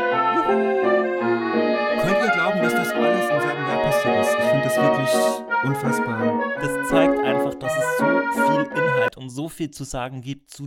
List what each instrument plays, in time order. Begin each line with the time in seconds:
Already playing: violin F4, accordion B4
0.10 steel-string acoustic guitar C3, accordion A4
0.45 steel-string acoustic guitar F3 A3 C4 F4, accordion C5
0.82 steel-string acoustic guitar F3 A3 C4 F4, accordion D5
1.03 accordion C5
1.17 steel-string acoustic guitar A#2, accordion F4, violin G#4
1.39 accordion F#4
1.52 steel-string acoustic guitar G#3 A#3 D4 F4, accordion D#5
1.73 accordion D5
1.89 steel-string acoustic guitar G#3 A#3 D4 F4, accordion D#5
2.08 accordion D5
2.20 steel-string acoustic guitar F2, accordion F#5
2.28 accordion F5
2.46 accordion D#5
2.59 steel-string acoustic guitar G#3 A#3 D4 F4, violin G#4, accordion F5
2.89 accordion D#5
2.94 steel-string acoustic guitar G#3 A#3 D4 F4, violin F4
3.00 accordion D5
3.30 steel-string acoustic guitar D#3, violin G#4
3.35 accordion F4
3.56 accordion F#4
3.66 steel-string acoustic guitar F#3 A#3 D#4 F#4
3.71 accordion D#5
3.90 accordion D5
4.04 steel-string acoustic guitar F#3 A#3 D#4 F#4, accordion D#5
4.26 accordion D5
4.40 steel-string acoustic guitar A#2, accordion D#5
4.76 steel-string acoustic guitar F#3 A#3 D#4 F#4, violin F#4
4.95 violin D#4
5.11 steel-string acoustic guitar F#3 A#3 D#4 F#4
5.48 steel-string acoustic guitar G#2, accordion A#4
5.68 accordion G#4
5.83 steel-string acoustic guitar A#3 B3 D#4 G#4, accordion A#4
6.13 accordion B4
6.19 steel-string acoustic guitar A#3 B3 D#4 G#4, accordion D#5
6.39 accordion C#5
6.55 steel-string acoustic guitar C#3, accordion B4
6.72 accordion B4
6.89 steel-string acoustic guitar B3 C#4 F4 G#4, accordion G#4
7.25 steel-string acoustic guitar B3 C#4 F4 G#4
7.62 steel-string acoustic guitar D#3, accordion D#5
7.81 accordion B4
7.98 steel-string acoustic guitar A#3 C#4 D#4 G#4, accordion A#4
8.34 steel-string acoustic guitar A#3 C#4 D#4 G#4, accordion A#4
8.54 accordion C#5
8.70 steel-string acoustic guitar G#2, accordion B4
9.05 steel-string acoustic guitar G#3